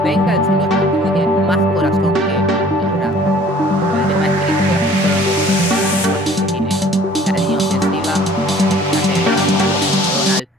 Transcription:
Already playing: synth drone G2 D3, ambient pad G4 D5 A5
0.04 synth arpeggio sound D#4
0.15 synth arpeggio sound G3
0.26 synth arpeggio sound F3
0.37 synth arpeggio sound A#3
0.49 synth arpeggio sound G3
0.60 synth arpeggio sound G3
0.71 synth arpeggio sound G3, synth stab A#3 D4 G4
0.82 synth arpeggio sound G4
0.93 synth arpeggio sound D#4
1.04 synth arpeggio sound G3
1.15 synth arpeggio sound F3
1.26 synth arpeggio sound A#3
1.37 synth arpeggio sound G3
1.49 synth arpeggio sound G3
1.60 synth arpeggio sound G3
1.71 synth arpeggio sound G4
1.82 synth arpeggio sound D#4
1.93 synth arpeggio sound G3
2.04 synth arpeggio sound F3
2.15 synth arpeggio sound A#3, synth stab A#3 D4 G4
2.26 synth arpeggio sound G3
2.37 synth arpeggio sound G3
2.48 synth arpeggio sound G3, synth stab A#3 D4 G4, riser
2.60 synth arpeggio sound G4
2.71 synth arpeggio sound D#4
2.82 synth arpeggio sound G3
2.93 synth arpeggio sound F3
3.04 synth arpeggio sound A#3
3.15 synth arpeggio sound G3
3.26 synth arpeggio sound G3
3.37 synth arpeggio sound G3
3.48 synth arpeggio sound G4
3.60 synth arpeggio sound D#4
3.71 synth arpeggio sound G3
3.82 synth arpeggio sound F3
3.93 synth arpeggio sound A#3
4.04 synth arpeggio sound G3
4.15 synth arpeggio sound G3
4.26 synth arpeggio sound G3
4.38 synth arpeggio sound G4
4.49 synth arpeggio sound D#4
4.60 synth arpeggio sound G3
4.71 synth arpeggio sound F3
4.82 synth arpeggio sound A#3
4.93 synth arpeggio sound G3
5.04 synth arpeggio sound G3
5.15 synth arpeggio sound G3
5.26 synth arpeggio sound G4
5.37 synth arpeggio sound D#4
5.49 synth arpeggio sound G3
5.60 synth arpeggio sound F3
5.71 synth stab A#3 D4 G4, synth arpeggio sound A#3
5.82 synth arpeggio sound G3
5.93 synth arpeggio sound G3
6.04 synth drone G2 D3, synth arpeggio sound G3, synth stab A#3 D4 G4, closed hi-hat, riser
6.15 synth arpeggio sound G4
6.26 synth arpeggio sound D#4, open hi-hat
6.37 synth arpeggio sound G3, closed hi-hat
6.48 synth arpeggio sound F3, closed hi-hat
6.60 synth arpeggio sound A#3
6.71 synth arpeggio sound G3, open hi-hat
6.82 synth arpeggio sound G3, closed hi-hat
6.93 synth arpeggio sound G3, closed hi-hat
7.04 synth arpeggio sound G4
7.15 synth arpeggio sound D#4, open hi-hat
7.26 synth arpeggio sound G3, closed hi-hat
7.37 synth arpeggio sound F3, open hi-hat
7.49 synth arpeggio sound A#3
7.60 synth arpeggio sound G3, open hi-hat
7.71 synth arpeggio sound G3, closed hi-hat
7.82 synth arpeggio sound G3, synth stab A#3 D4 G4, closed hi-hat
7.93 synth arpeggio sound G4
8.04 synth arpeggio sound D#4, open hi-hat
8.15 synth arpeggio sound G3, closed hi-hat
8.26 synth arpeggio sound F3, closed hi-hat
8.37 synth arpeggio sound A#3
8.48 synth arpeggio sound G3, open hi-hat
8.60 synth arpeggio sound G3, closed hi-hat
8.71 synth arpeggio sound G3, closed hi-hat
8.82 synth arpeggio sound G4
8.93 synth arpeggio sound D#4, open hi-hat
9.04 synth arpeggio sound G3, closed hi-hat
9.15 synth arpeggio sound F3, closed hi-hat
9.26 synth arpeggio sound A#3, synth stab A#3 D4 G4
9.37 synth arpeggio sound G3, open hi-hat
9.48 synth arpeggio sound G3, closed hi-hat
9.59 synth arpeggio sound G3, synth stab A#3 D4 G4, closed hi-hat
9.71 synth arpeggio sound G4
9.82 synth arpeggio sound D4, open hi-hat
9.93 synth arpeggio sound G3, closed hi-hat
10.04 synth arpeggio sound F3, closed hi-hat
10.15 synth arpeggio sound A#3
10.26 synth arpeggio sound G3, open hi-hat

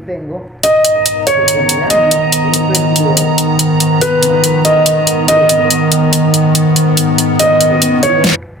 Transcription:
0.63 ambient pad G#2 D#3 B3 A#5, grand piano D#5, closed hi-hat
0.85 closed hi-hat
1.06 closed hi-hat
1.27 grand piano C#5, closed hi-hat
1.48 closed hi-hat
1.69 closed hi-hat
1.90 grand piano D#5, closed hi-hat
2.11 closed hi-hat
2.32 closed hi-hat
2.54 closed hi-hat
2.75 closed hi-hat
2.96 closed hi-hat
3.17 closed hi-hat
3.38 closed hi-hat
3.59 closed hi-hat
3.80 closed hi-hat
4.01 grand piano B4, closed hi-hat
4.23 closed hi-hat
4.44 closed hi-hat
4.65 grand piano D#5, closed hi-hat
4.86 closed hi-hat
5.07 closed hi-hat
5.28 grand piano D#5, closed hi-hat
5.49 closed hi-hat
5.70 closed hi-hat
5.92 closed hi-hat
6.13 closed hi-hat
6.34 closed hi-hat
6.55 closed hi-hat
6.76 closed hi-hat
6.97 closed hi-hat
7.18 closed hi-hat
7.39 ambient pad C#4, grand piano D#5, closed hi-hat
7.61 closed hi-hat
7.82 closed hi-hat
8.03 grand piano C#5, closed hi-hat
8.24 snare, closed hi-hat

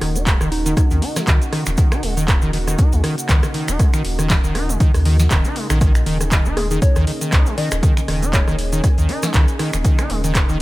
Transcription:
Already playing: analog synth pad C#3 A#3 D#4 F#4
0.01 sub bass D#1, acid bass D#3, cross-stick, open hi-hat
0.15 acid bass D#4, closed hi-hat, shaker
0.26 acid bass G#3, kick, clap, closed hi-hat, shaker
0.41 sub bass D#1, acid bass D#3, cross-stick, shaker
0.52 soft synth lead D#4, open hi-hat
0.66 acid bass D#3, closed hi-hat, shaker
0.77 acid bass D#3, kick, cross-stick, closed hi-hat, shaker
0.91 sub bass D#2, acid bass D#3, closed hi-hat, shaker
1.02 acid bass D#4, open hi-hat
1.16 acid bass G#3, cross-stick, snare, closed hi-hat, shaker
1.27 sub bass C#2, acid bass D#3, kick, clap, closed hi-hat, shaker
1.42 closed hi-hat, shaker
1.52 acid bass D#3, cross-stick, open hi-hat
1.66 sub bass D#1, acid bass D#3, finger snap, closed hi-hat, shaker
1.77 acid bass D#3, kick, closed hi-hat, shaker
1.92 acid bass D#4, finger snap, cross-stick, closed hi-hat, shaker
2.03 sub bass D#1, acid bass G#3, open hi-hat
2.17 acid bass D#3, closed hi-hat, shaker
2.28 kick, cross-stick, clap, closed hi-hat, shaker
2.42 sub bass D#1, acid bass D#3, shaker
2.53 acid bass D#3, open hi-hat
2.67 acid bass D#3, cross-stick, closed hi-hat, shaker
2.78 acid bass D#4, kick, closed hi-hat, shaker
2.92 sub bass D#2, acid bass G#3, closed hi-hat, shaker
3.04 acid bass D#3, cross-stick, open hi-hat
3.18 closed hi-hat, shaker
3.29 sub bass C#2, acid bass D#3, kick, clap, closed hi-hat, shaker
3.43 acid bass D#3, cross-stick, closed hi-hat, shaker
3.54 acid bass D#3, open hi-hat
3.68 sub bass D#1, acid bass D#4, finger snap, closed hi-hat, shaker
3.79 acid bass G#3, kick, cross-stick, closed hi-hat, shaker
3.93 acid bass D#3, finger snap, closed hi-hat, shaker
4.05 sub bass D#1, open hi-hat
4.19 acid bass D#3, cross-stick, closed hi-hat, shaker
4.30 acid bass D#3, kick, snare, clap, closed hi-hat, shaker
4.44 sub bass D#1, acid bass D#3, shaker
4.55 acid bass D#4, cross-stick, open hi-hat
4.69 acid bass G#3, closed hi-hat, shaker
4.80 acid bass D#3, kick, closed hi-hat, shaker
4.94 sub bass D#2, cross-stick, open hi-hat, shaker
5.05 acid bass D#3, open hi-hat
5.20 acid bass D#3, snare, closed hi-hat, shaker
5.31 sub bass D#1, acid bass D#3, kick, cross-stick, clap, closed hi-hat, shaker
5.45 acid bass D#4, closed hi-hat, shaker
5.56 acid bass G#3, open hi-hat
5.70 sub bass A#1, acid bass D#3, finger snap, cross-stick, closed hi-hat, shaker
5.81 acid bass D#3, analog synth pad G#4, kick, cross-stick, closed hi-hat, shaker
5.95 finger snap, closed hi-hat, shaker
6.06 sub bass D#1, acid bass D#3, open hi-hat
6.21 acid bass D#3, cross-stick, closed hi-hat, shaker
6.32 acid bass D#3, kick, clap, closed hi-hat, shaker
6.45 sub bass D#1, acid bass D#4, shaker
6.57 acid bass G#3, soft synth lead G#4, cross-stick, open hi-hat
6.71 acid bass D#3, soft synth lead G#4, closed hi-hat, shaker
6.82 soft synth lead C#5, kick, closed hi-hat, shaker
6.96 sub bass D#2, acid bass D#3, cross-stick, closed hi-hat, shaker
7.07 acid bass D#3, open hi-hat
7.21 acid bass D#3, closed hi-hat, shaker
7.32 sub bass C#2, acid bass D#4, kick, cross-stick, clap, closed hi-hat, shaker
7.46 acid bass G#3, closed hi-hat, shaker
7.58 acid bass D#3, soft synth lead D#5, open hi-hat
7.71 sub bass D#1, finger snap, cross-stick, closed hi-hat, shaker
7.83 acid bass D#3, kick, closed hi-hat, shaker
7.97 acid bass D#3, finger snap, closed hi-hat, shaker
8.08 sub bass D#1, acid bass D#3, cross-stick, open hi-hat
8.22 acid bass D#4, closed hi-hat, shaker
8.33 acid bass G#3, soft synth lead C#5, kick, clap, closed hi-hat, shaker
8.47 sub bass D#1, acid bass D#3, cross-stick, shaker
8.59 open hi-hat
8.73 acid bass D#3, closed hi-hat, shaker
8.84 kick, cross-stick, closed hi-hat, shaker
8.98 sub bass D#2, acid bass D#3, closed hi-hat, shaker
9.09 acid bass D#4, open hi-hat
9.23 acid bass G#3, cross-stick, snare, closed hi-hat, shaker
9.34 sub bass C#2, acid bass D#3, kick, clap, closed hi-hat, shaker
9.48 closed hi-hat, shaker
9.59 acid bass D#3, cross-stick, open hi-hat
9.73 sub bass D#1, acid bass D#3, finger snap, closed hi-hat, shaker
9.85 acid bass D#3, kick, closed hi-hat, shaker
9.99 acid bass D#4, finger snap, cross-stick, closed hi-hat, shaker
10.10 sub bass D#1, acid bass G#3, open hi-hat
10.24 acid bass D#3, closed hi-hat, shaker
10.35 kick, cross-stick, clap, closed hi-hat, shaker
10.49 sub bass D#1, acid bass D#3, shaker

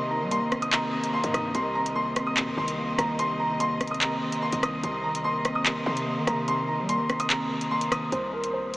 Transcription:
Already playing: 808-style bass C3, tine electric piano C3 D#3 A#3 C4, string section C3 C4 A#4 D#5
0.11 tine electric piano D#3, grand piano A#5
0.21 808-style bass G3
0.31 tine electric piano A#3, grand piano C6, closed hi-hat
0.52 tine electric piano C4, cross-stick, closed hi-hat
0.62 grand piano D#6, closed hi-hat
0.72 tine electric piano C3, grand piano A#5, clap, closed hi-hat
0.93 tine electric piano D#3
1.04 closed hi-hat
1.13 tine electric piano A#3, grand piano C6
1.24 808-style bass G2, closed hi-hat
1.34 808-style bass G2, tine electric piano D#3, grand piano D#6, cross-stick, closed hi-hat
1.55 808-style bass C2, tine electric piano C3, string section C3 C4 D#5, grand piano C6, closed hi-hat
1.75 tine electric piano D#3, grand piano A#5
1.86 closed hi-hat
1.96 tine electric piano A#3, grand piano C6
2.16 tine electric piano C4, cross-stick, closed hi-hat
2.27 grand piano D#6
2.37 tine electric piano C3, 808-style bass C3, clap, closed hi-hat
2.47 808-style bass C2
2.57 808-style bass C2, tine electric piano D#3, grand piano C6
2.68 closed hi-hat
2.78 tine electric piano A#3
2.98 808-style bass C2, tine electric piano D#3, grand piano A#5, cross-stick, closed hi-hat
3.19 tine electric piano C3, grand piano C6, closed hi-hat
3.40 tine electric piano D#3, grand piano A#5
3.60 tine electric piano A#3, grand piano C6, closed hi-hat
3.81 tine electric piano C4, cross-stick, closed hi-hat
3.87 808-style bass C#2, grand piano D#6, closed hi-hat
3.94 closed hi-hat
4.01 tine electric piano C3, grand piano A#5, clap, closed hi-hat
4.06 808-style bass C2
4.22 tine electric piano D#3
4.32 closed hi-hat
4.42 tine electric piano A#3, grand piano C6
4.52 808-style bass C2, closed hi-hat
4.63 tine electric piano D#3, grand piano D#6, cross-stick, closed hi-hat
4.83 808-style bass C2, tine electric piano C3, string section A#4, grand piano C6, closed hi-hat
5.04 tine electric piano D#3, grand piano A#5
5.15 closed hi-hat
5.24 tine electric piano A#3, grand piano C6
5.45 tine electric piano C4, cross-stick, closed hi-hat
5.55 grand piano D#6
5.66 tine electric piano C3, clap, closed hi-hat
5.86 808-style bass C3, tine electric piano D#3, grand piano C6
5.97 closed hi-hat
6.06 tine electric piano A#3
6.17 808-style bass D#3
6.27 808-style bass C3, tine electric piano D#3, grand piano A#5, cross-stick, closed hi-hat
6.48 tine electric piano C3, grand piano C6, closed hi-hat
6.68 tine electric piano D#3, grand piano A#5
6.79 808-style bass G3
6.89 tine electric piano A#3, grand piano C6, closed hi-hat
7.09 tine electric piano C4, cross-stick, closed hi-hat
7.20 grand piano D#6, closed hi-hat
7.30 tine electric piano C3, grand piano A#5, clap, closed hi-hat
7.50 tine electric piano D#3
7.61 closed hi-hat
7.71 tine electric piano A#3, grand piano C6
7.81 closed hi-hat
7.92 tine electric piano D#3, grand piano D#6, cross-stick, closed hi-hat
8.12 808-style bass C2, grand piano C5, closed hi-hat
8.33 grand piano A#4
8.44 closed hi-hat
8.53 grand piano C5

